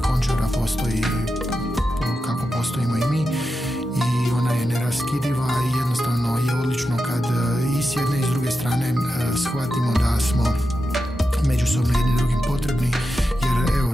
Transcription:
0.03 1.73 F1 loud
0.03 2.00 F3 medium
0.03 2.00 G#3 loud
0.03 2.00 C4 medium
0.03 2.00 D#4 medium
0.03 2.00 G4 medium
0.03 0.77 G5 loud
0.03 0.50 D6 loud
0.03 closed hi-hat medium
0.29 1.78 G4 medium
0.29 closed hi-hat medium
0.53 1.26 D#5 medium
0.53 closed hi-hat medium
0.78 1.51 G5 medium
0.78 closed hi-hat medium
0.84 closed hi-hat medium
0.91 closed hi-hat medium
0.97 closed hi-hat soft
1.03 1.50 D#6 medium
1.03 clap loud
1.03 closed hi-hat medium
1.27 2.02 D#5 medium
1.27 closed hi-hat medium
1.36 closed hi-hat medium
1.41 cross-stick medium
1.41 closed hi-hat medium
1.52 2.02 G5 medium
1.52 1.76 D6 medium
1.52 closed hi-hat medium
1.77 2.01 F1 loud
1.77 2.01 C6 medium
1.77 kick loud
1.77 cross-stick medium
1.77 closed hi-hat medium
2.01 3.98 C3 medium
2.01 3.98 G3 medium
2.01 3.98 C4 medium
2.01 3.50 D#4 medium
2.01 3.98 D#4 medium
2.01 3.98 A#4 medium
2.01 2.49 D6 loud
2.52 3.25 D#5 medium
2.52 2.98 D#6 medium
3.01 4.00 D5 loud
3.01 3.97 D6 medium
3.26 4.01 D#5 medium
4.01 5.97 D2 medium
4.01 5.97 D3 medium
4.01 5.97 C4 medium
4.01 5.97 F4 medium
4.01 7.93 G#4 medium
4.01 4.74 F5 medium
4.01 4.47 C6 loud
4.25 5.74 F4 medium
4.50 5.23 D5 medium
4.75 5.48 F5 medium
5.00 5.46 D6 medium
5.24 5.99 D5 medium
5.49 5.99 F5 medium
5.49 5.73 C6 medium
5.73 5.97 D6 medium
5.99 7.95 A#2 medium
5.99 7.95 F3 medium
5.99 7.95 C4 medium
5.99 9.92 D#4 medium
5.99 7.48 G#4 medium
5.99 6.45 D#6 loud
6.48 7.22 G#5 medium
6.48 6.95 F6 medium
6.98 7.97 D#5 medium
6.98 7.93 D#6 medium
7.23 7.98 G#5 medium
7.97 9.93 F2 medium
7.97 9.94 F3 medium
7.97 9.93 G#3 medium
7.97 9.94 G4 medium
7.97 8.70 G5 medium
7.97 8.43 D6 medium
8.22 9.71 G4 medium
8.47 9.19 D#5 medium
8.71 9.44 G5 medium
8.97 9.43 D#6 medium
9.20 9.95 D#5 medium
9.45 9.95 G5 medium
9.45 9.69 D6 medium
9.71 9.94 C6 medium
9.95 11.15 C2 loud
9.95 11.92 C3 medium
9.95 11.92 G3 medium
9.95 11.92 A#3 medium
9.95 11.44 D#4 loud
9.95 11.92 D#4 loud
9.95 10.42 D6 loud
9.95 kick loud
9.95 closed hi-hat medium
10.20 closed hi-hat medium
10.45 11.18 D#5 loud
10.45 10.92 D#6 medium
10.45 closed hi-hat medium
10.70 closed hi-hat medium
10.94 11.94 D5 loud
10.94 11.90 D6 medium
10.94 clap loud
10.94 closed hi-hat medium
11.19 11.71 C2 loud
11.19 11.94 D#5 medium
11.19 kick loud
11.19 closed hi-hat medium
11.33 cross-stick medium
11.44 closed hi-hat medium
11.69 11.83 C3 loud
11.69 closed hi-hat medium
11.81 11.93 C2 loud
11.94 13.14 D1 loud
11.94 13.86 F3 medium
11.94 13.86 C4 medium
11.94 12.67 F5 loud
11.94 12.41 C6 loud
11.94 closed hi-hat medium
12.18 13.67 F4 medium
12.18 closed hi-hat medium
12.43 13.16 D5 medium
12.43 closed hi-hat medium
12.69 13.41 F5 loud
12.69 closed hi-hat medium
12.93 13.40 D6 medium
12.93 clap loud
12.93 closed hi-hat medium
13.18 13.66 D1 loud
13.18 13.86 D5 medium
13.18 kick loud
13.18 closed hi-hat medium
13.31 cross-stick medium
13.42 13.86 F5 loud
13.42 13.66 C6 medium
13.42 closed hi-hat medium
13.67 13.86 D1 loud
13.67 13.86 D6 medium
13.67 kick loud
13.67 cross-stick loud
13.67 closed hi-hat medium

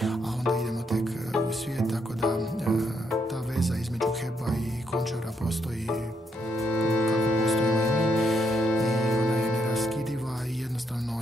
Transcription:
0.01 0.37 A2 soft
0.46 0.79 F4 soft
0.46 0.79 A4 soft
0.46 0.79 D5 soft
0.91 1.26 A2 medium
1.34 1.68 E4 soft
1.34 1.67 G#4 soft
1.34 1.68 D5 soft
1.79 2.14 A2 medium
2.23 2.56 E4 soft
2.23 2.56 G#4 soft
2.23 2.56 D5 soft
2.67 3.01 A2 medium
3.11 3.44 E4 soft
3.11 3.44 A4 soft
3.11 3.44 C5 soft
3.56 3.91 F2 medium
4.00 4.35 F4 soft
4.00 4.35 A4 soft
4.00 4.34 D5 soft
4.47 4.84 D2 medium
4.93 5.28 F4 soft
4.93 5.28 A4 soft
4.93 5.28 D5 soft
5.41 5.79 E2 soft
5.88 6.26 E4 soft
5.88 6.26 G#4 soft
5.88 6.26 D5 soft
6.39 9.80 A2 soft
6.39 9.79 E4 soft
6.39 9.79 A4 soft
6.39 9.79 C5 soft

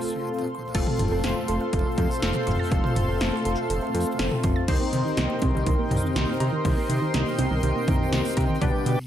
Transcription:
0.00 0.46 A3 medium
0.00 0.46 C4 medium
0.00 0.46 F4 medium
0.00 0.46 A4 medium
0.00 0.71 A4 medium
0.00 0.71 C5 medium
0.00 0.71 F5 medium
0.00 0.71 C6 medium
0.74 0.85 F1 loud
0.74 4.64 A3 medium
0.74 4.64 C4 medium
0.74 4.64 F4 medium
0.74 4.64 A4 medium
0.74 0.82 A4 medium
0.74 4.64 C5 medium
0.74 4.64 F5 medium
0.74 4.64 C6 medium
0.74 kick loud
0.74 closed hi-hat medium
0.74 crash medium
0.87 0.94 A4 medium
0.87 mid tom medium
0.99 1.10 F1 medium
0.99 1.06 A4 medium
0.99 closed hi-hat medium
0.99 mid tom loud
1.12 1.22 F1 loud
1.12 1.19 A4 medium
1.24 1.35 F1 loud
1.24 1.31 A4 medium
1.24 snare loud
1.24 closed hi-hat medium
1.36 1.43 A4 medium
1.48 1.59 F1 loud
1.48 1.56 A4 medium
1.48 closed hi-hat medium
1.61 1.68 F5 medium
1.73 1.84 F1 medium
1.73 1.80 A4 medium
1.73 kick medium
1.73 closed hi-hat medium
1.86 1.93 A4 medium
1.98 2.08 F2 loud
1.98 2.05 A4 medium
1.98 kick medium
1.98 closed hi-hat medium
2.10 2.17 A4 medium
2.22 2.33 F1 loud
2.22 2.29 A4 medium
2.22 snare loud
2.22 closed hi-hat medium
2.35 2.42 A4 medium
2.35 mid tom medium
2.47 2.58 F1 loud
2.47 2.54 C6 medium
2.47 closed hi-hat medium
2.47 mid tom loud
2.59 2.66 A6 loud
2.72 2.82 F1 loud
2.72 2.79 A4 medium
2.72 kick loud
2.72 closed hi-hat medium
2.84 2.91 A4 medium
2.84 mid tom medium
2.96 3.07 F1 medium
2.96 3.03 A4 medium
2.96 closed hi-hat medium
2.96 mid tom loud
3.09 3.19 F1 loud
3.09 3.15 A4 medium
3.21 3.31 F1 loud
3.21 3.28 A4 medium
3.21 snare loud
3.21 closed hi-hat medium
3.33 3.40 A4 medium
3.45 3.56 F1 loud
3.45 3.52 A4 medium
3.45 closed hi-hat medium
3.58 3.65 F5 medium
3.70 3.80 F1 loud
3.70 3.77 A4 medium
3.70 closed hi-hat medium
3.82 3.89 A4 medium
3.94 4.05 F2 loud
3.94 4.01 A4 medium
3.94 closed hi-hat medium
4.07 4.14 A4 medium
4.19 4.30 F1 loud
4.19 4.26 A4 medium
4.19 snare loud
4.19 closed hi-hat medium
4.31 4.38 A4 medium
4.31 mid tom medium
4.44 4.54 F1 loud
4.44 4.51 C6 medium
4.44 kick medium
4.44 closed hi-hat medium
4.44 mid tom loud
4.56 4.63 A6 loud
4.68 4.79 C2 loud
4.68 4.75 D#3 medium
4.68 8.58 C4 medium
4.68 8.58 D#4 medium
4.68 8.58 G4 medium
4.68 8.58 A#4 medium
4.68 8.58 C5 medium
4.68 8.58 D#5 medium
4.68 9.00 G5 medium
4.68 8.58 C6 medium
4.68 kick loud
4.68 closed hi-hat medium
4.68 crash loud
4.80 4.87 A#3 medium
4.93 5.03 C3 loud
4.93 5.00 D#3 medium
4.93 closed hi-hat medium
5.05 5.12 D#3 medium
5.17 5.28 C2 loud
5.17 5.25 D#3 medium
5.17 snare loud
5.17 closed hi-hat medium
5.30 5.37 A#3 medium
5.42 5.53 C2 loud
5.42 5.49 C4 medium
5.42 kick loud
5.42 closed hi-hat medium
5.54 5.65 C2 loud
5.54 5.61 D#3 medium
5.66 5.77 C2 loud
5.66 5.74 D#3 medium
5.66 kick medium
5.66 closed hi-hat medium
5.79 5.86 A#3 medium
5.91 6.02 C2 loud
5.91 5.98 D#3 medium
5.91 closed hi-hat medium
5.91 mid tom medium
6.04 6.11 D#3 medium
6.16 6.26 C2 loud
6.16 6.23 D#3 medium
6.16 snare loud
6.16 closed hi-hat medium
6.28 6.35 A#3 medium
6.40 6.51 C3 loud
6.40 6.47 G4 medium
6.40 closed hi-hat medium
6.40 cowbell medium
6.53 6.60 D#3 medium
6.65 6.75 C2 loud
6.65 6.72 D#3 medium
6.65 kick loud
6.65 closed hi-hat medium
6.77 6.84 A#3 medium
6.89 7.00 C3 loud
6.89 6.97 D#3 medium
6.89 closed hi-hat medium
7.02 7.09 D#3 medium
7.14 7.25 C2 loud
7.14 7.21 D#3 medium
7.14 snare loud
7.14 closed hi-hat medium
7.26 7.33 A#3 medium
7.38 7.49 C2 loud
7.38 7.46 C4 medium
7.38 closed hi-hat medium
7.51 7.61 C2 loud
7.51 7.58 D#3 medium
7.63 7.74 C2 loud
7.63 7.70 D#3 medium
7.63 closed hi-hat medium
7.76 7.83 A#3 loud
7.88 7.98 C2 loud
7.88 7.95 D#3 medium
7.88 kick loud
7.88 closed hi-hat medium
7.88 mid tom medium
8.00 8.07 D#3 medium
8.12 8.23 C2 loud
8.12 8.19 D#3 medium
8.12 snare loud
8.12 closed hi-hat medium
8.25 8.32 A#3 medium
8.37 8.48 C3 loud
8.37 8.44 G4 medium
8.37 kick medium
8.37 closed hi-hat medium
8.37 cowbell medium
8.49 8.56 D#3 medium
8.61 8.72 B1 loud
8.61 8.69 D3 medium
8.61 9.00 B3 medium
8.61 9.00 D4 medium
8.61 9.00 G4 medium
8.61 9.00 B4 medium
8.61 9.00 D5 medium
8.61 9.00 D6 medium
8.61 kick loud
8.61 closed hi-hat medium
8.74 8.81 G3 medium
8.86 8.97 B2 loud
8.86 8.93 D3 medium
8.86 closed hi-hat medium

